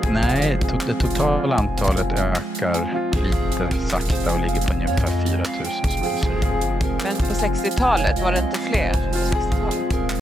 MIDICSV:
0, 0, Header, 1, 8, 480
1, 0, Start_track
1, 0, Key_signature, -4, "minor"
1, 0, Tempo, 387097
1, 42, Time_signature, 4, 2, 24, 8
1, 12644, End_track
2, 0, Start_track
2, 0, Title_t, "Synth keys"
2, 0, Program_c, 0, 88
2, 43, Note_on_c, 0, 80, 108
2, 280, Note_on_c, 0, 77, 85
2, 521, Note_on_c, 0, 65, 81
2, 760, Note_on_c, 0, 60, 86
2, 1468, Note_off_c, 0, 80, 0
2, 1483, Note_on_c, 0, 80, 98
2, 1709, Note_off_c, 0, 77, 0
2, 1724, Note_on_c, 0, 77, 81
2, 1942, Note_off_c, 0, 80, 0
2, 1957, Note_on_c, 0, 80, 111
2, 1961, Note_off_c, 0, 65, 0
2, 2187, Note_off_c, 0, 77, 0
2, 2201, Note_off_c, 0, 60, 0
2, 2202, Note_on_c, 0, 77, 90
2, 2443, Note_on_c, 0, 65, 99
2, 2682, Note_on_c, 0, 60, 83
2, 3388, Note_off_c, 0, 80, 0
2, 3402, Note_on_c, 0, 80, 92
2, 3631, Note_off_c, 0, 77, 0
2, 3646, Note_on_c, 0, 77, 84
2, 3864, Note_off_c, 0, 80, 0
2, 3878, Note_on_c, 0, 80, 101
2, 3882, Note_off_c, 0, 60, 0
2, 3883, Note_off_c, 0, 65, 0
2, 3884, Note_off_c, 0, 77, 0
2, 4116, Note_on_c, 0, 77, 93
2, 4368, Note_on_c, 0, 65, 95
2, 4602, Note_on_c, 0, 60, 83
2, 5302, Note_off_c, 0, 80, 0
2, 5317, Note_on_c, 0, 80, 92
2, 5540, Note_off_c, 0, 77, 0
2, 5555, Note_on_c, 0, 77, 91
2, 5792, Note_off_c, 0, 80, 0
2, 5805, Note_off_c, 0, 65, 0
2, 5807, Note_on_c, 0, 80, 110
2, 6026, Note_off_c, 0, 77, 0
2, 6041, Note_on_c, 0, 77, 92
2, 6042, Note_off_c, 0, 60, 0
2, 6286, Note_on_c, 0, 65, 92
2, 6519, Note_on_c, 0, 60, 82
2, 7240, Note_on_c, 0, 68, 96
2, 7244, Note_off_c, 0, 80, 0
2, 7470, Note_off_c, 0, 77, 0
2, 7485, Note_on_c, 0, 77, 82
2, 7720, Note_off_c, 0, 60, 0
2, 7721, Note_off_c, 0, 68, 0
2, 7723, Note_off_c, 0, 77, 0
2, 7723, Note_on_c, 0, 80, 109
2, 7724, Note_off_c, 0, 65, 0
2, 7961, Note_on_c, 0, 77, 94
2, 8202, Note_on_c, 0, 65, 82
2, 8440, Note_on_c, 0, 60, 83
2, 9148, Note_off_c, 0, 80, 0
2, 9163, Note_on_c, 0, 80, 96
2, 9390, Note_off_c, 0, 77, 0
2, 9405, Note_on_c, 0, 77, 84
2, 9623, Note_off_c, 0, 80, 0
2, 9638, Note_on_c, 0, 80, 115
2, 9642, Note_off_c, 0, 65, 0
2, 9868, Note_off_c, 0, 77, 0
2, 9881, Note_off_c, 0, 60, 0
2, 9883, Note_on_c, 0, 77, 91
2, 10124, Note_on_c, 0, 65, 99
2, 10363, Note_on_c, 0, 60, 83
2, 11068, Note_off_c, 0, 80, 0
2, 11083, Note_on_c, 0, 80, 99
2, 11311, Note_off_c, 0, 77, 0
2, 11326, Note_on_c, 0, 77, 89
2, 11544, Note_off_c, 0, 80, 0
2, 11559, Note_on_c, 0, 80, 99
2, 11562, Note_off_c, 0, 60, 0
2, 11563, Note_off_c, 0, 65, 0
2, 11564, Note_off_c, 0, 77, 0
2, 11797, Note_on_c, 0, 77, 91
2, 12049, Note_on_c, 0, 65, 95
2, 12283, Note_on_c, 0, 60, 84
2, 12644, Note_off_c, 0, 60, 0
2, 12644, Note_off_c, 0, 65, 0
2, 12644, Note_off_c, 0, 77, 0
2, 12644, Note_off_c, 0, 80, 0
2, 12644, End_track
3, 0, Start_track
3, 0, Title_t, "Pan flute"
3, 0, Program_c, 1, 75
3, 3884, Note_on_c, 1, 68, 113
3, 4560, Note_off_c, 1, 68, 0
3, 4603, Note_on_c, 1, 70, 85
3, 5053, Note_off_c, 1, 70, 0
3, 5081, Note_on_c, 1, 72, 75
3, 5309, Note_off_c, 1, 72, 0
3, 6043, Note_on_c, 1, 73, 77
3, 6271, Note_off_c, 1, 73, 0
3, 6283, Note_on_c, 1, 75, 85
3, 6733, Note_off_c, 1, 75, 0
3, 6760, Note_on_c, 1, 77, 91
3, 6989, Note_off_c, 1, 77, 0
3, 7001, Note_on_c, 1, 79, 85
3, 7678, Note_off_c, 1, 79, 0
3, 7722, Note_on_c, 1, 68, 110
3, 8399, Note_off_c, 1, 68, 0
3, 8443, Note_on_c, 1, 70, 80
3, 8894, Note_off_c, 1, 70, 0
3, 8922, Note_on_c, 1, 72, 83
3, 9150, Note_off_c, 1, 72, 0
3, 9882, Note_on_c, 1, 73, 96
3, 10110, Note_off_c, 1, 73, 0
3, 10121, Note_on_c, 1, 75, 88
3, 10573, Note_off_c, 1, 75, 0
3, 10602, Note_on_c, 1, 77, 84
3, 10830, Note_off_c, 1, 77, 0
3, 10842, Note_on_c, 1, 71, 85
3, 10978, Note_off_c, 1, 71, 0
3, 10978, Note_on_c, 1, 72, 85
3, 11519, Note_off_c, 1, 72, 0
3, 11563, Note_on_c, 1, 68, 115
3, 12239, Note_off_c, 1, 68, 0
3, 12283, Note_on_c, 1, 70, 86
3, 12644, Note_off_c, 1, 70, 0
3, 12644, End_track
4, 0, Start_track
4, 0, Title_t, "Grand piano"
4, 0, Program_c, 2, 0
4, 0, Control_c, 2, 64, 127
4, 20, Note_on_c, 2, 53, 110
4, 45, Note_on_c, 2, 60, 99
4, 58, Control_c, 2, 64, 0
4, 69, Note_on_c, 2, 68, 119
4, 246, Control_c, 2, 64, 127
4, 563, Note_off_c, 2, 53, 0
4, 576, Note_off_c, 2, 60, 0
4, 588, Note_off_c, 2, 68, 0
4, 735, Note_on_c, 2, 53, 81
4, 759, Note_on_c, 2, 60, 72
4, 784, Note_on_c, 2, 68, 92
4, 1108, Note_off_c, 2, 53, 0
4, 1120, Note_off_c, 2, 60, 0
4, 1133, Note_off_c, 2, 68, 0
4, 1218, Note_on_c, 2, 53, 81
4, 1243, Note_on_c, 2, 60, 81
4, 1267, Note_on_c, 2, 65, 94
4, 1937, Note_off_c, 2, 53, 0
4, 1949, Note_off_c, 2, 60, 0
4, 1961, Note_off_c, 2, 65, 0
4, 3620, Note_on_c, 2, 53, 85
4, 3645, Note_on_c, 2, 60, 78
4, 3669, Note_on_c, 2, 65, 99
4, 3811, Note_off_c, 2, 53, 0
4, 3824, Note_off_c, 2, 60, 0
4, 3836, Note_off_c, 2, 65, 0
4, 3861, Note_on_c, 2, 53, 112
4, 3886, Note_on_c, 2, 60, 105
4, 3899, Control_c, 2, 64, 0
4, 3911, Note_on_c, 2, 68, 117
4, 4142, Control_c, 2, 64, 127
4, 4404, Note_off_c, 2, 53, 0
4, 4417, Note_off_c, 2, 60, 0
4, 4429, Note_off_c, 2, 68, 0
4, 4582, Note_on_c, 2, 53, 81
4, 4606, Note_on_c, 2, 60, 74
4, 4631, Note_on_c, 2, 68, 91
4, 4951, Note_off_c, 2, 53, 0
4, 4964, Note_off_c, 2, 60, 0
4, 4976, Note_off_c, 2, 68, 0
4, 5052, Note_on_c, 2, 53, 87
4, 5077, Note_on_c, 2, 60, 81
4, 5101, Note_on_c, 2, 68, 97
4, 5774, Note_off_c, 2, 53, 0
4, 5786, Note_off_c, 2, 60, 0
4, 5798, Note_off_c, 2, 68, 0
4, 7457, Note_on_c, 2, 53, 94
4, 7482, Note_on_c, 2, 60, 85
4, 7506, Note_on_c, 2, 68, 103
4, 7650, Note_off_c, 2, 53, 0
4, 7662, Note_off_c, 2, 60, 0
4, 7674, Note_off_c, 2, 68, 0
4, 7700, Note_on_c, 2, 53, 117
4, 7725, Note_on_c, 2, 60, 102
4, 7735, Control_c, 2, 64, 0
4, 7750, Note_on_c, 2, 68, 127
4, 7938, Control_c, 2, 64, 127
4, 8243, Note_off_c, 2, 53, 0
4, 8256, Note_off_c, 2, 60, 0
4, 8268, Note_off_c, 2, 68, 0
4, 8415, Note_on_c, 2, 53, 87
4, 8439, Note_on_c, 2, 60, 74
4, 8464, Note_on_c, 2, 68, 88
4, 8788, Note_off_c, 2, 53, 0
4, 8800, Note_off_c, 2, 60, 0
4, 8813, Note_off_c, 2, 68, 0
4, 8898, Note_on_c, 2, 53, 84
4, 8923, Note_on_c, 2, 60, 81
4, 8947, Note_on_c, 2, 65, 98
4, 9617, Note_off_c, 2, 53, 0
4, 9629, Note_off_c, 2, 60, 0
4, 9641, Note_off_c, 2, 65, 0
4, 11301, Note_on_c, 2, 53, 88
4, 11325, Note_on_c, 2, 60, 82
4, 11350, Note_on_c, 2, 65, 102
4, 11491, Note_off_c, 2, 53, 0
4, 11504, Note_off_c, 2, 60, 0
4, 11516, Note_off_c, 2, 65, 0
4, 11542, Note_on_c, 2, 53, 108
4, 11566, Note_on_c, 2, 60, 107
4, 11579, Control_c, 2, 64, 0
4, 11591, Note_on_c, 2, 68, 122
4, 11831, Control_c, 2, 64, 127
4, 12084, Note_off_c, 2, 53, 0
4, 12096, Note_off_c, 2, 60, 0
4, 12109, Note_off_c, 2, 68, 0
4, 12261, Note_on_c, 2, 53, 79
4, 12286, Note_on_c, 2, 60, 73
4, 12311, Note_on_c, 2, 68, 92
4, 12631, Note_off_c, 2, 53, 0
4, 12644, Note_off_c, 2, 60, 0
4, 12644, Note_off_c, 2, 68, 0
4, 12644, End_track
5, 0, Start_track
5, 0, Title_t, "Ambient pad"
5, 0, Program_c, 3, 92
5, 0, Note_on_c, 3, 56, 72
5, 42, Note_on_c, 3, 53, 80
5, 42, Note_on_c, 3, 60, 85
5, 3832, Note_off_c, 3, 56, 0
5, 3843, Note_off_c, 3, 53, 0
5, 3843, Note_off_c, 3, 60, 0
5, 3882, Note_on_c, 3, 53, 76
5, 3882, Note_on_c, 3, 56, 70
5, 3883, Note_on_c, 3, 60, 85
5, 7684, Note_off_c, 3, 60, 0
5, 7721, Note_on_c, 3, 60, 84
5, 12644, Note_off_c, 3, 53, 0
5, 12644, Note_off_c, 3, 56, 0
5, 12644, Note_off_c, 3, 60, 0
5, 12644, End_track
6, 0, Start_track
6, 0, Title_t, "808-style bass"
6, 0, Program_c, 4, 38
6, 42, Note_on_c, 4, 29, 112
6, 272, Note_off_c, 4, 29, 0
6, 281, Note_on_c, 4, 29, 106
6, 522, Note_on_c, 4, 31, 100
6, 540, Note_off_c, 4, 29, 0
6, 649, Note_on_c, 4, 29, 97
6, 667, Note_off_c, 4, 31, 0
6, 756, Note_off_c, 4, 29, 0
6, 762, Note_on_c, 4, 29, 101
6, 992, Note_off_c, 4, 29, 0
6, 1241, Note_on_c, 4, 29, 105
6, 1702, Note_off_c, 4, 29, 0
6, 1962, Note_on_c, 4, 29, 110
6, 2314, Note_off_c, 4, 29, 0
6, 2328, Note_on_c, 4, 29, 106
6, 2921, Note_off_c, 4, 29, 0
6, 3882, Note_on_c, 4, 29, 110
6, 4112, Note_off_c, 4, 29, 0
6, 4121, Note_on_c, 4, 29, 104
6, 4352, Note_off_c, 4, 29, 0
6, 4602, Note_on_c, 4, 27, 104
6, 5063, Note_off_c, 4, 27, 0
6, 5082, Note_on_c, 4, 29, 105
6, 5773, Note_off_c, 4, 29, 0
6, 5802, Note_on_c, 4, 29, 109
6, 6041, Note_on_c, 4, 41, 99
6, 6060, Note_off_c, 4, 29, 0
6, 6162, Note_off_c, 4, 41, 0
6, 6169, Note_on_c, 4, 41, 103
6, 6738, Note_off_c, 4, 41, 0
6, 7241, Note_on_c, 4, 29, 110
6, 7472, Note_off_c, 4, 29, 0
6, 7722, Note_on_c, 4, 29, 118
6, 7952, Note_off_c, 4, 29, 0
6, 7962, Note_on_c, 4, 29, 108
6, 8202, Note_on_c, 4, 31, 99
6, 8221, Note_off_c, 4, 29, 0
6, 8328, Note_on_c, 4, 29, 102
6, 8347, Note_off_c, 4, 31, 0
6, 8436, Note_off_c, 4, 29, 0
6, 8442, Note_on_c, 4, 29, 105
6, 8672, Note_off_c, 4, 29, 0
6, 8922, Note_on_c, 4, 29, 107
6, 9382, Note_off_c, 4, 29, 0
6, 9642, Note_on_c, 4, 29, 112
6, 9994, Note_off_c, 4, 29, 0
6, 10008, Note_on_c, 4, 29, 108
6, 10362, Note_on_c, 4, 36, 104
6, 10380, Note_off_c, 4, 29, 0
6, 10482, Note_off_c, 4, 36, 0
6, 10842, Note_on_c, 4, 29, 105
6, 11072, Note_off_c, 4, 29, 0
6, 11082, Note_on_c, 4, 29, 107
6, 11542, Note_off_c, 4, 29, 0
6, 11562, Note_on_c, 4, 29, 115
6, 11792, Note_off_c, 4, 29, 0
6, 11801, Note_on_c, 4, 29, 106
6, 12032, Note_off_c, 4, 29, 0
6, 12282, Note_on_c, 4, 27, 101
6, 12644, Note_off_c, 4, 27, 0
6, 12644, End_track
7, 0, Start_track
7, 0, Title_t, "Impact"
7, 0, Program_c, 5, 103
7, 3882, Note_on_c, 5, 60, 91
7, 5802, Note_off_c, 5, 60, 0
7, 12644, End_track
8, 0, Start_track
8, 0, Title_t, "Drums"
8, 41, Note_on_c, 9, 42, 72
8, 42, Note_on_c, 9, 36, 114
8, 165, Note_off_c, 9, 42, 0
8, 166, Note_off_c, 9, 36, 0
8, 281, Note_on_c, 9, 36, 89
8, 281, Note_on_c, 9, 42, 73
8, 361, Note_off_c, 9, 42, 0
8, 361, Note_on_c, 9, 42, 57
8, 405, Note_off_c, 9, 36, 0
8, 440, Note_off_c, 9, 42, 0
8, 440, Note_on_c, 9, 42, 45
8, 520, Note_off_c, 9, 42, 0
8, 520, Note_on_c, 9, 42, 81
8, 644, Note_off_c, 9, 42, 0
8, 762, Note_on_c, 9, 36, 93
8, 764, Note_on_c, 9, 42, 75
8, 886, Note_off_c, 9, 36, 0
8, 888, Note_off_c, 9, 42, 0
8, 1000, Note_on_c, 9, 39, 119
8, 1003, Note_on_c, 9, 42, 75
8, 1124, Note_off_c, 9, 39, 0
8, 1127, Note_off_c, 9, 42, 0
8, 1241, Note_on_c, 9, 42, 57
8, 1242, Note_on_c, 9, 36, 93
8, 1305, Note_off_c, 9, 42, 0
8, 1305, Note_on_c, 9, 42, 56
8, 1366, Note_off_c, 9, 36, 0
8, 1369, Note_off_c, 9, 42, 0
8, 1369, Note_on_c, 9, 42, 55
8, 1425, Note_off_c, 9, 42, 0
8, 1425, Note_on_c, 9, 42, 56
8, 1480, Note_off_c, 9, 42, 0
8, 1480, Note_on_c, 9, 42, 77
8, 1604, Note_off_c, 9, 42, 0
8, 1961, Note_on_c, 9, 42, 71
8, 1962, Note_on_c, 9, 36, 116
8, 2085, Note_off_c, 9, 42, 0
8, 2086, Note_off_c, 9, 36, 0
8, 2202, Note_on_c, 9, 42, 70
8, 2282, Note_off_c, 9, 42, 0
8, 2282, Note_on_c, 9, 42, 58
8, 2328, Note_on_c, 9, 36, 99
8, 2362, Note_off_c, 9, 42, 0
8, 2362, Note_on_c, 9, 42, 46
8, 2441, Note_off_c, 9, 42, 0
8, 2441, Note_on_c, 9, 42, 80
8, 2452, Note_off_c, 9, 36, 0
8, 2565, Note_off_c, 9, 42, 0
8, 2685, Note_on_c, 9, 42, 75
8, 2809, Note_off_c, 9, 42, 0
8, 2921, Note_on_c, 9, 39, 120
8, 2924, Note_on_c, 9, 42, 78
8, 3045, Note_off_c, 9, 39, 0
8, 3048, Note_off_c, 9, 42, 0
8, 3160, Note_on_c, 9, 42, 66
8, 3284, Note_off_c, 9, 42, 0
8, 3400, Note_on_c, 9, 42, 77
8, 3524, Note_off_c, 9, 42, 0
8, 3881, Note_on_c, 9, 42, 75
8, 3882, Note_on_c, 9, 36, 118
8, 4005, Note_off_c, 9, 42, 0
8, 4006, Note_off_c, 9, 36, 0
8, 4121, Note_on_c, 9, 36, 93
8, 4123, Note_on_c, 9, 42, 71
8, 4245, Note_off_c, 9, 36, 0
8, 4247, Note_off_c, 9, 42, 0
8, 4361, Note_on_c, 9, 42, 84
8, 4485, Note_off_c, 9, 42, 0
8, 4602, Note_on_c, 9, 36, 95
8, 4605, Note_on_c, 9, 42, 80
8, 4726, Note_off_c, 9, 36, 0
8, 4729, Note_off_c, 9, 42, 0
8, 4841, Note_on_c, 9, 39, 122
8, 4842, Note_on_c, 9, 42, 61
8, 4906, Note_off_c, 9, 42, 0
8, 4906, Note_on_c, 9, 42, 60
8, 4965, Note_off_c, 9, 39, 0
8, 4969, Note_off_c, 9, 42, 0
8, 4969, Note_on_c, 9, 42, 64
8, 5026, Note_off_c, 9, 42, 0
8, 5026, Note_on_c, 9, 42, 64
8, 5082, Note_off_c, 9, 42, 0
8, 5082, Note_on_c, 9, 36, 100
8, 5082, Note_on_c, 9, 42, 68
8, 5146, Note_off_c, 9, 42, 0
8, 5146, Note_on_c, 9, 42, 61
8, 5206, Note_off_c, 9, 36, 0
8, 5209, Note_off_c, 9, 42, 0
8, 5209, Note_on_c, 9, 42, 50
8, 5265, Note_off_c, 9, 42, 0
8, 5265, Note_on_c, 9, 42, 39
8, 5320, Note_off_c, 9, 42, 0
8, 5320, Note_on_c, 9, 42, 79
8, 5444, Note_off_c, 9, 42, 0
8, 5562, Note_on_c, 9, 42, 38
8, 5642, Note_off_c, 9, 42, 0
8, 5642, Note_on_c, 9, 42, 51
8, 5722, Note_off_c, 9, 42, 0
8, 5722, Note_on_c, 9, 42, 63
8, 5801, Note_off_c, 9, 42, 0
8, 5801, Note_on_c, 9, 42, 73
8, 5802, Note_on_c, 9, 36, 120
8, 5925, Note_off_c, 9, 42, 0
8, 5926, Note_off_c, 9, 36, 0
8, 6041, Note_on_c, 9, 42, 44
8, 6165, Note_off_c, 9, 42, 0
8, 6168, Note_on_c, 9, 36, 101
8, 6169, Note_on_c, 9, 42, 81
8, 6280, Note_off_c, 9, 42, 0
8, 6280, Note_on_c, 9, 42, 82
8, 6292, Note_off_c, 9, 36, 0
8, 6404, Note_off_c, 9, 42, 0
8, 6525, Note_on_c, 9, 42, 71
8, 6649, Note_off_c, 9, 42, 0
8, 6761, Note_on_c, 9, 39, 124
8, 6763, Note_on_c, 9, 42, 73
8, 6885, Note_off_c, 9, 39, 0
8, 6887, Note_off_c, 9, 42, 0
8, 7000, Note_on_c, 9, 42, 68
8, 7124, Note_off_c, 9, 42, 0
8, 7242, Note_on_c, 9, 36, 89
8, 7242, Note_on_c, 9, 42, 85
8, 7322, Note_off_c, 9, 42, 0
8, 7322, Note_on_c, 9, 42, 66
8, 7366, Note_off_c, 9, 36, 0
8, 7402, Note_off_c, 9, 42, 0
8, 7402, Note_on_c, 9, 42, 49
8, 7476, Note_on_c, 9, 46, 67
8, 7526, Note_off_c, 9, 42, 0
8, 7600, Note_off_c, 9, 46, 0
8, 7722, Note_on_c, 9, 36, 119
8, 7722, Note_on_c, 9, 42, 74
8, 7846, Note_off_c, 9, 36, 0
8, 7846, Note_off_c, 9, 42, 0
8, 7962, Note_on_c, 9, 36, 94
8, 7964, Note_on_c, 9, 42, 73
8, 8086, Note_off_c, 9, 36, 0
8, 8088, Note_off_c, 9, 42, 0
8, 8201, Note_on_c, 9, 42, 82
8, 8325, Note_off_c, 9, 42, 0
8, 8442, Note_on_c, 9, 36, 101
8, 8446, Note_on_c, 9, 42, 79
8, 8566, Note_off_c, 9, 36, 0
8, 8570, Note_off_c, 9, 42, 0
8, 8682, Note_on_c, 9, 39, 122
8, 8682, Note_on_c, 9, 42, 63
8, 8746, Note_off_c, 9, 42, 0
8, 8746, Note_on_c, 9, 42, 65
8, 8806, Note_off_c, 9, 39, 0
8, 8809, Note_off_c, 9, 42, 0
8, 8809, Note_on_c, 9, 42, 63
8, 8866, Note_off_c, 9, 42, 0
8, 8866, Note_on_c, 9, 42, 63
8, 8922, Note_off_c, 9, 42, 0
8, 8922, Note_on_c, 9, 36, 94
8, 8922, Note_on_c, 9, 42, 71
8, 8986, Note_off_c, 9, 42, 0
8, 8986, Note_on_c, 9, 42, 61
8, 9046, Note_off_c, 9, 36, 0
8, 9049, Note_off_c, 9, 42, 0
8, 9049, Note_on_c, 9, 42, 51
8, 9106, Note_off_c, 9, 42, 0
8, 9106, Note_on_c, 9, 42, 40
8, 9161, Note_off_c, 9, 42, 0
8, 9161, Note_on_c, 9, 42, 79
8, 9285, Note_off_c, 9, 42, 0
8, 9402, Note_on_c, 9, 42, 39
8, 9482, Note_off_c, 9, 42, 0
8, 9482, Note_on_c, 9, 42, 49
8, 9562, Note_off_c, 9, 42, 0
8, 9562, Note_on_c, 9, 42, 65
8, 9641, Note_off_c, 9, 42, 0
8, 9641, Note_on_c, 9, 42, 75
8, 9642, Note_on_c, 9, 36, 127
8, 9765, Note_off_c, 9, 42, 0
8, 9766, Note_off_c, 9, 36, 0
8, 9883, Note_on_c, 9, 42, 74
8, 10007, Note_off_c, 9, 42, 0
8, 10008, Note_on_c, 9, 36, 105
8, 10121, Note_on_c, 9, 42, 81
8, 10132, Note_off_c, 9, 36, 0
8, 10245, Note_off_c, 9, 42, 0
8, 10365, Note_on_c, 9, 42, 70
8, 10489, Note_off_c, 9, 42, 0
8, 10601, Note_on_c, 9, 39, 123
8, 10603, Note_on_c, 9, 42, 75
8, 10725, Note_off_c, 9, 39, 0
8, 10727, Note_off_c, 9, 42, 0
8, 10839, Note_on_c, 9, 42, 69
8, 10842, Note_on_c, 9, 36, 100
8, 10963, Note_off_c, 9, 42, 0
8, 10966, Note_off_c, 9, 36, 0
8, 11080, Note_on_c, 9, 42, 81
8, 11082, Note_on_c, 9, 36, 88
8, 11204, Note_off_c, 9, 42, 0
8, 11206, Note_off_c, 9, 36, 0
8, 11317, Note_on_c, 9, 46, 67
8, 11441, Note_off_c, 9, 46, 0
8, 11561, Note_on_c, 9, 42, 73
8, 11562, Note_on_c, 9, 36, 127
8, 11685, Note_off_c, 9, 42, 0
8, 11686, Note_off_c, 9, 36, 0
8, 11801, Note_on_c, 9, 36, 95
8, 11803, Note_on_c, 9, 42, 71
8, 11925, Note_off_c, 9, 36, 0
8, 11927, Note_off_c, 9, 42, 0
8, 12041, Note_on_c, 9, 42, 81
8, 12165, Note_off_c, 9, 42, 0
8, 12282, Note_on_c, 9, 36, 97
8, 12286, Note_on_c, 9, 42, 79
8, 12406, Note_off_c, 9, 36, 0
8, 12410, Note_off_c, 9, 42, 0
8, 12521, Note_on_c, 9, 39, 122
8, 12522, Note_on_c, 9, 42, 63
8, 12585, Note_off_c, 9, 42, 0
8, 12585, Note_on_c, 9, 42, 65
8, 12644, Note_off_c, 9, 39, 0
8, 12644, Note_off_c, 9, 42, 0
8, 12644, End_track
0, 0, End_of_file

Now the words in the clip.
Nej, det totala antalet ökar lite sakta och ligger på ungefär 4 000 som du säger idag. Men på 60-talet, var det inte fler på 60-talet?